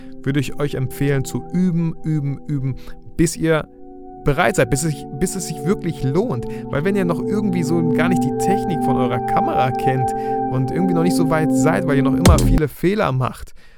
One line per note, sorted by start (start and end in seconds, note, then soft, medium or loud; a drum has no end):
0.00 2.08 E4 medium
0.00 2.08 B4 medium
0.00 2.08 G5 medium
2.12 5.46 C#4 medium
2.12 12.22 A4 medium
2.12 5.46 F#5 medium
5.50 8.84 B3 medium
5.50 12.22 G5 medium
8.87 12.22 C4 medium
12.26 12.58 E1 loud
12.26 12.58 E4 medium
12.26 12.58 B4 medium
12.26 12.58 G5 medium
12.26 kick loud
12.26 closed hi-hat medium
12.38 closed hi-hat medium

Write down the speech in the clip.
würde ich euch empfehlen zu üben, üben, üben, bis ihr bereit seid, bis es, bis es sich wirklich lohnt. Weil wenn ihr noch irgendwie so gar nicht die Technik von eurer Kamera kennt und irgendwie noch nicht so weit seid, weil ihr noch immer viele Fehler macht,